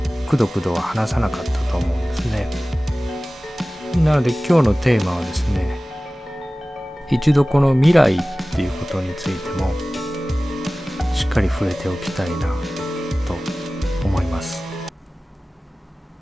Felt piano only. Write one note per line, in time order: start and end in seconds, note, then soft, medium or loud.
8.18 8.54 F#5 loud
8.55 8.72 E5 loud
8.75 8.89 D5 medium
8.90 9.25 C#5 medium
9.26 9.44 A4 medium
9.46 9.60 A4 medium
9.61 9.96 B4 loud
9.95 10.96 A4 loud
11.00 11.36 F#5 loud
11.36 11.49 E5 loud
11.51 11.55 E5 medium
11.58 11.72 D5 medium
11.73 12.08 C#5 medium
12.08 12.26 A4 medium
12.29 12.34 A4 medium
12.43 12.75 B4 loud
12.79 13.86 A4 loud
13.84 14.15 B4 loud
14.17 14.84 C#5 loud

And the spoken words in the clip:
くどくどは話さなかったと思うんですね。なので今日のテーマはですね一度この未来っていうことについてもしっかり触れておきたいなと思います